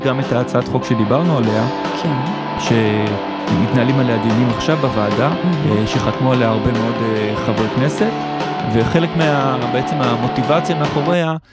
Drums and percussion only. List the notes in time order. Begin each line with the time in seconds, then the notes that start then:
0.22 snare, closed hi-hat
0.41 kick
0.61 kick, closed hi-hat
1.02 high tom
1.24 snare
1.33 floor tom
1.43 kick, crash
1.84 snare, ride bell
2.05 kick
2.26 ride bell
2.66 snare, ride bell
2.86 kick
3.07 kick, ride bell
3.38 snare
3.47 snare, ride bell
3.68 kick
3.89 ride bell
4.29 snare, ride bell
4.50 kick
4.71 crash
5.02 snare
5.11 snare, ride bell
5.32 kick
5.53 ride bell
5.93 snare, ride bell
6.14 kick
6.34 kick, ride bell
6.75 snare, ride bell
6.96 kick
7.16 ride bell
7.57 snare, ride bell
7.78 kick, snare
7.98 kick, crash
8.40 snare, ride bell
8.60 kick
8.80 ride bell
9.21 snare, ride bell
9.41 kick
9.62 kick, ride bell
10.03 snare, ride bell
10.23 kick
10.34 snare
10.43 ride bell
10.84 snare, ride bell
11.06 kick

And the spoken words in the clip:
גם את ההצעת חוק שדיברנו עליה, כן. שמתנהלים עליה דיונים עכשיו בוועדה. אה, שחתמו עליה הרבה מאוד אה, חברי כנסת, וחלק מה... בעצם המוטיבציה מאחוריה